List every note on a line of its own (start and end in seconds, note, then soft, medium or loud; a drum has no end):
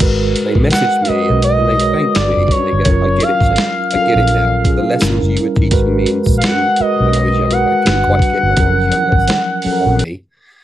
0.00 0.33 G#1 medium
0.00 0.97 G#3 medium
0.00 0.97 F#4 medium
0.00 0.98 A#4 medium
0.00 0.98 B4 medium
0.00 kick loud
0.00 closed hi-hat medium
0.00 crash medium
0.36 closed hi-hat medium
0.55 0.70 A#1 medium
0.55 kick medium
0.71 1.04 F#5 loud
0.71 snare loud
0.71 closed hi-hat medium
1.02 1.09 F5 medium
1.02 closed hi-hat medium
1.07 1.72 G#3 medium
1.07 1.72 F#4 medium
1.07 1.73 A#4 medium
1.07 1.73 B4 medium
1.07 1.43 D#5 medium
1.07 muted fingered electric bass stroke soft
1.29 1.92 B1 medium
1.42 2.17 D#5 loud
1.42 closed hi-hat medium
1.79 2.15 G#3 medium
1.79 2.15 F#4 medium
1.79 2.15 A#4 medium
1.79 2.16 C#5 medium
1.79 closed hi-hat medium
2.15 2.33 G1 medium
2.15 2.79 G3 medium
2.15 2.79 D4 medium
2.15 2.80 F#4 medium
2.15 2.23 A4 medium
2.15 2.53 D5 medium
2.15 snare loud
2.15 closed hi-hat medium
2.24 2.84 B4 medium
2.37 2.50 F#1 medium
2.48 3.24 C#5 medium
2.48 kick medium
2.48 closed hi-hat medium
2.72 2.85 G1 medium
2.85 3.18 F#1 medium
2.85 3.83 F#3 medium
2.85 3.84 C#4 medium
2.85 3.84 F4 medium
2.85 3.84 A#4 medium
2.85 kick loud
2.85 closed hi-hat medium
3.20 3.93 F5 loud
3.20 closed hi-hat medium
3.41 3.55 G#1 medium
3.41 kick medium
3.56 snare loud
3.56 closed hi-hat medium
3.91 4.58 F#3 medium
3.91 4.58 C#4 medium
3.91 4.58 F4 medium
3.91 4.97 F5 medium
3.91 closed hi-hat medium
3.95 4.01 A4 medium
3.95 muted fingered electric bass stroke soft
4.02 4.62 A#4 medium
4.15 4.78 A#1 medium
4.27 closed hi-hat medium
4.64 5.00 F#3 medium
4.64 4.99 C#4 medium
4.64 5.01 F4 medium
4.64 5.01 G#4 medium
4.64 kick medium
4.64 closed hi-hat medium
4.99 5.19 G1 medium
4.99 5.64 G3 medium
4.99 5.65 C#4 medium
4.99 5.65 E4 medium
4.99 5.65 A#4 medium
4.99 snare medium
4.99 closed hi-hat medium
5.22 5.35 F#1 medium
5.37 closed hi-hat medium
5.56 5.70 A1 medium
5.56 kick medium
5.71 6.04 G#1 medium
5.71 6.68 G#3 loud
5.71 6.69 F#4 medium
5.71 6.69 A#4 medium
5.71 6.69 B4 loud
5.71 kick loud
5.71 closed hi-hat medium
6.06 closed hi-hat medium
6.26 6.41 A#1 medium
6.26 kick medium
6.37 6.46 F5 medium
6.42 6.82 F#5 loud
6.42 snare loud
6.42 closed hi-hat medium
6.76 7.44 G#3 medium
6.76 7.44 F#4 medium
6.76 7.44 A#4 medium
6.76 muted fingered electric bass stroke soft
6.76 closed hi-hat medium
6.80 7.45 B4 medium
6.80 7.54 D#5 loud
7.00 7.63 B1 medium
7.13 closed hi-hat medium
7.51 7.86 G#3 medium
7.51 7.86 F#4 medium
7.51 7.87 A#4 medium
7.51 7.87 B4 medium
7.51 10.04 F#5 medium
7.51 closed hi-hat medium
7.86 8.04 G1 medium
7.86 8.51 G3 medium
7.86 8.51 D4 medium
7.86 8.51 F#4 medium
7.86 8.52 B4 medium
7.86 snare loud
7.86 closed hi-hat medium
8.07 8.20 F#1 medium
8.19 kick medium
8.19 closed hi-hat medium
8.43 8.56 G1 medium
8.57 8.90 F#1 medium
8.57 9.55 F3 medium
8.57 9.54 F#3 medium
8.57 9.55 C#4 medium
8.57 9.55 A#4 loud
8.57 kick loud
8.57 closed hi-hat medium
8.92 closed hi-hat medium
9.12 9.27 G#1 medium
9.12 kick medium
9.28 snare loud
9.28 closed hi-hat medium
9.62 10.04 F3 medium
9.62 10.04 F#3 medium
9.62 10.04 C#4 medium
9.62 muted fingered electric bass stroke soft
9.62 open hi-hat soft
9.66 9.73 A4 medium
9.73 10.04 A#4 medium
9.86 10.04 A#1 medium
9.99 closed hi-hat medium